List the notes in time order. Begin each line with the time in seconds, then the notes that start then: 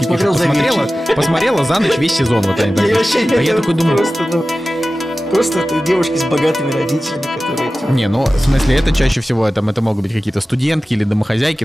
Already playing: E4 B4 E5
0.03 closed hi-hat, ride
0.20 E4, closed hi-hat, ride
0.38 E4, closed hi-hat, ride
0.54 B4, closed hi-hat, ride
0.71 E4, closed hi-hat, ride
0.88 closed hi-hat, ride
0.98 snare
1.06 E4, closed hi-hat, ride
1.23 E4, snare, closed hi-hat, ride
1.31 snare, ride
1.40 B4, closed hi-hat, ride
1.57 E4, closed hi-hat, ride
1.75 closed hi-hat, ride
1.92 E4, closed hi-hat, ride
2.09 E4, closed hi-hat, ride
2.26 B4, snare, closed hi-hat, ride
2.43 E4, closed hi-hat, ride
2.52 snare
2.60 snare, closed hi-hat, ride
2.77 E4 D5, closed hi-hat, ride
2.95 E4, closed hi-hat, ride
3.11 B4, closed hi-hat, ride
3.21 ride
3.29 E4, closed hi-hat, ride
3.46 closed hi-hat, ride
3.63 E4, closed hi-hat, ride
3.72 snare
3.80 E4, closed hi-hat, ride
3.98 B4, snare, closed hi-hat, ride
4.06 snare, ride
4.15 E4, closed hi-hat, ride
4.31 closed hi-hat, ride
4.49 E4, closed hi-hat, ride
4.66 E4, closed hi-hat, ride
4.83 B4, closed hi-hat, ride
5.00 E4, snare, closed hi-hat, ride
5.17 closed hi-hat, ride
5.26 snare
5.34 E4, snare, closed hi-hat, ride
5.52 E4, closed hi-hat, ride
5.69 B4, closed hi-hat, ride
5.86 E4, closed hi-hat, ride
5.94 ride
6.03 closed hi-hat, ride
6.20 E4, closed hi-hat, ride
6.37 E4, closed hi-hat, ride
6.55 B4, closed hi-hat, ride
6.64 snare
6.72 E4, closed hi-hat, ride
6.89 closed hi-hat, ride
7.06 E4, closed hi-hat, ride
7.23 E4, closed hi-hat, ride
7.40 B4, closed hi-hat, ride
7.57 E4, snare, closed hi-hat, ride
7.66 snare, ride
7.74 snare, closed hi-hat, ride
7.83 snare, ride
7.87 snare, ride
8.26 E1 E4 B4 E5, kick, closed hi-hat, crash, ride
8.43 E1, closed hi-hat, ride, tambourine
8.52 snare
8.60 snare, closed hi-hat, ride
8.69 ride
8.78 snare, closed hi-hat, ride, tambourine
8.95 closed hi-hat, ride, tambourine
9.03 tambourine